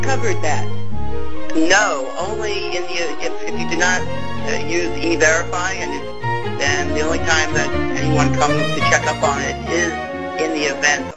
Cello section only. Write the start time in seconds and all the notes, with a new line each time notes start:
Already playing: G#2
0.48 G#2
0.93 C#2
2.23 C#2
3.52 D#2
3.96 F2
4.85 A#2
5.77 A4
5.89 A#4
6.00 C5
6.22 A#4
6.43 G#4
6.66 F#4
6.77 F4
6.87 D#4
7.09 C#4
7.21 F#4
7.30 F4
7.52 D#4
7.74 D4
7.94 C4
8.37 C5
8.49 D5
8.59 D#5
8.81 C#5
9.02 A#4
9.23 G#4
9.35 F#4
9.45 F4
9.67 F#4
9.79 G#4
9.89 F#4
10.10 F#4
10.54 F4
10.98 A4